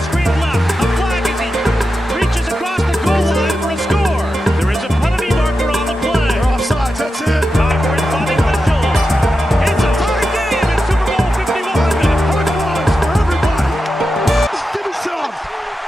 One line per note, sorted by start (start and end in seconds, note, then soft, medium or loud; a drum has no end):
0.00 0.77 D#3 medium
0.00 0.77 D#4 medium
0.00 0.78 G4 medium
0.00 0.79 D5 medium
0.12 0.24 C2 medium
0.12 shaker medium
0.25 0.49 D2 medium
0.25 0.35 A#4 medium
0.25 low woodblock medium
0.25 shaker medium
0.41 high agogo medium
0.41 shaker medium
0.53 0.77 F2 loud
0.53 0.63 A#4 medium
0.53 shaker medium
0.69 0.77 G4 medium
0.69 cross-stick loud
0.69 shaker loud
0.79 1.62 A#1 loud
0.79 3.01 A#3 medium
0.79 3.02 F4 medium
0.79 3.02 A4 medium
0.79 0.91 A#4 medium
0.79 high agogo medium
0.79 shaker medium
0.84 3.03 D5 medium
0.96 shaker medium
1.10 1.19 C5 medium
1.10 shaker medium
1.25 1.33 D5 medium
1.25 cross-stick loud
1.25 high agogo medium
1.25 shaker loud
1.37 low woodblock medium
1.37 shaker medium
1.53 1.61 C5 medium
1.53 high agogo medium
1.53 shaker medium
1.65 2.12 A1 medium
1.65 1.75 A#4 medium
1.65 cross-stick medium
1.65 shaker medium
1.81 cross-stick loud
1.81 shaker medium
1.94 shaker medium
2.09 2.17 C5 medium
2.09 high agogo medium
2.09 shaker soft
2.22 2.45 A#1 medium
2.22 2.31 D5 medium
2.22 cross-stick medium
2.22 shaker medium
2.37 shaker medium
2.50 2.59 A#4 medium
2.50 low woodblock medium
2.50 shaker medium
2.66 high agogo medium
2.66 shaker soft
2.78 3.01 D2 medium
2.78 2.87 A#4 medium
2.78 shaker medium
2.94 3.01 A4 medium
2.94 cross-stick loud
2.94 shaker loud
3.04 3.86 D#2 loud
3.04 5.25 G3 medium
3.04 5.26 D#4 medium
3.04 5.27 G4 medium
3.04 3.15 A#4 medium
3.04 high agogo medium
3.04 shaker medium
3.08 5.28 D5 medium
3.21 shaker medium
3.35 3.44 C5 medium
3.35 shaker medium
3.50 3.57 D5 medium
3.50 cross-stick medium
3.50 high agogo medium
3.50 shaker loud
3.62 low woodblock medium
3.62 shaker medium
3.78 3.85 C5 medium
3.78 high agogo medium
3.78 shaker medium
3.90 4.36 D2 loud
3.90 4.00 A#4 medium
3.90 cross-stick medium
3.90 shaker medium
4.05 cross-stick loud
4.05 shaker medium
4.18 shaker medium
4.34 4.41 C5 medium
4.34 high agogo medium
4.34 shaker soft
4.46 4.59 D#2 medium
4.46 4.56 A#4 medium
4.46 cross-stick medium
4.46 shaker medium
4.61 4.72 C2 medium
4.61 shaker medium
4.74 4.84 D5 medium
4.74 low woodblock medium
4.74 shaker medium
4.90 5.00 D2 medium
4.90 high agogo medium
4.90 shaker soft
5.02 5.15 A1 loud
5.02 5.12 C5 medium
5.02 shaker medium
5.18 5.26 A#4 medium
5.18 cross-stick loud
5.18 shaker loud
5.28 6.11 A#1 loud
5.28 7.49 A#3 medium
5.28 7.50 F4 medium
5.28 7.51 A4 medium
5.28 5.40 A#4 medium
5.28 kick loud
5.28 high agogo medium
5.28 shaker medium
5.33 5.39 C#5 medium
5.39 7.55 D5 medium
5.45 shaker medium
5.59 5.68 C5 medium
5.59 shaker medium
5.74 5.81 D5 medium
5.74 cross-stick medium
5.74 high agogo medium
5.74 shaker loud
5.87 low woodblock medium
5.87 shaker medium
6.02 6.10 C5 medium
6.02 high agogo medium
6.02 shaker medium
6.14 6.60 A1 medium
6.14 6.24 A#4 medium
6.14 cross-stick medium
6.14 shaker medium
6.30 cross-stick loud
6.30 shaker medium
6.43 kick medium
6.43 shaker medium
6.58 6.66 C5 medium
6.58 high agogo medium
6.58 shaker soft
6.71 6.94 A#1 medium
6.71 6.80 D5 medium
6.71 kick loud
6.71 cross-stick medium
6.71 shaker medium
6.85 shaker medium
6.98 7.08 A#4 medium
6.98 low woodblock medium
6.98 shaker medium
7.15 high agogo medium
7.15 shaker soft
7.26 7.50 D2 medium
7.26 7.36 A#4 medium
7.26 shaker medium
7.42 7.50 A4 medium
7.42 cross-stick loud
7.42 shaker loud
7.52 8.35 D#2 loud
7.52 9.74 D#3 medium
7.52 9.75 D#4 medium
7.52 9.75 G4 medium
7.52 7.64 A#4 medium
7.52 kick loud
7.52 high agogo medium
7.52 shaker medium
7.57 9.50 D5 medium
7.69 shaker medium
7.83 7.92 C5 medium
7.83 shaker medium
7.98 8.06 D5 medium
7.98 cross-stick medium
7.98 high agogo medium
7.98 shaker loud
8.11 low woodblock medium
8.11 shaker medium
8.26 8.34 C5 medium
8.26 high agogo medium
8.26 shaker medium
8.38 8.62 D2 medium
8.38 8.48 A#4 medium
8.38 8.65 C6 medium
8.38 kick medium
8.38 cross-stick medium
8.38 shaker medium
8.54 cross-stick loud
8.54 shaker medium
8.67 9.02 D#2 loud
8.67 8.81 A#5 medium
8.67 kick medium
8.67 shaker medium
8.82 8.95 C5 medium
8.82 8.94 G5 medium
8.82 high agogo medium
8.82 shaker soft
8.95 9.04 D5 medium
8.95 9.09 D#5 medium
8.95 kick loud
8.95 cross-stick medium
8.95 shaker medium
9.10 9.21 C2 medium
9.10 9.22 G5 medium
9.10 shaker medium
9.23 9.46 D2 medium
9.23 9.32 A#4 medium
9.23 9.37 F5 medium
9.23 kick medium
9.23 low woodblock medium
9.23 shaker medium
9.38 9.50 D#5 medium
9.38 high agogo medium
9.38 shaker soft
9.51 9.74 F2 loud
9.51 9.60 A#4 medium
9.51 9.77 D5 medium
9.51 kick medium
9.51 shaker medium
9.67 9.74 G4 medium
9.67 cross-stick medium
9.67 shaker loud
9.76 10.59 A#1 loud
9.76 11.70 A#3 medium
9.76 11.71 F4 medium
9.76 11.72 A4 medium
9.76 9.88 A#4 medium
9.76 kick loud
9.76 high agogo medium
9.76 shaker medium
9.81 11.72 D5 medium
9.94 shaker medium
10.07 10.16 C5 medium
10.07 shaker medium
10.22 10.30 D5 medium
10.22 cross-stick medium
10.22 high agogo medium
10.22 shaker loud
10.35 low woodblock medium
10.35 shaker medium
10.51 10.64 C5 medium
10.51 high agogo medium
10.51 shaker medium
10.63 11.09 A1 loud
10.63 10.72 A#4 medium
10.63 cross-stick medium
10.63 shaker medium
10.78 cross-stick medium
10.78 shaker medium
10.91 kick medium
10.91 shaker medium
11.06 11.14 C5 medium
11.06 high agogo medium
11.06 shaker soft
11.19 11.42 A#1 loud
11.19 11.28 D5 medium
11.19 kick loud
11.19 cross-stick medium
11.19 shaker medium
11.34 shaker medium
11.47 11.57 A#4 medium
11.47 low woodblock medium
11.47 shaker medium
11.63 high agogo medium
11.63 shaker medium
11.74 11.98 D2 loud
11.74 12.03 A#3 medium
11.74 12.03 F4 medium
11.74 12.03 A4 medium
11.74 11.85 A#4 medium
11.74 12.04 D5 medium
11.74 shaker medium
11.91 11.99 A4 medium
11.91 cross-stick loud
11.91 shaker loud
12.01 12.83 D#2 loud
12.01 14.22 D#3 medium
12.01 14.23 D#4 medium
12.01 14.24 G4 medium
12.01 12.13 A#4 medium
12.01 kick loud
12.01 high agogo medium
12.01 shaker medium
12.06 13.69 D5 medium
12.18 shaker medium
12.32 12.41 C5 medium
12.32 shaker medium
12.47 12.54 D5 medium
12.47 cross-stick medium
12.47 high agogo medium
12.47 shaker loud
12.59 low woodblock medium
12.59 shaker medium
12.75 12.83 C5 medium
12.75 high agogo medium
12.75 shaker medium
12.87 13.10 D2 loud
12.87 12.97 A#4 medium
12.87 kick medium
12.87 cross-stick medium
12.87 shaker medium
13.02 cross-stick loud
13.02 shaker medium
13.15 13.51 D#2 loud
13.15 kick medium
13.15 shaker medium
13.30 13.39 C5 medium
13.30 high agogo medium
13.30 shaker soft
13.43 13.53 D5 medium
13.43 kick loud
13.43 cross-stick medium
13.43 shaker medium
13.58 13.69 C2 medium
13.58 shaker medium
13.72 13.81 A#4 medium
13.87 13.99 D5 medium
13.87 13.99 G5 medium
13.99 14.09 A#4 medium
13.99 14.14 C5 medium
13.99 14.14 F5 medium
14.15 14.23 G4 medium
14.15 14.42 A4 medium
14.15 14.29 D5 medium
14.25 14.47 A#1 loud
14.25 14.47 A#3 medium
14.25 14.47 F4 medium
14.25 14.37 A#4 loud
14.25 kick loud
14.25 crash loud
14.25 high agogo medium
14.25 shaker medium
14.29 14.47 D5 loud
14.29 14.47 D5 medium
14.42 shaker medium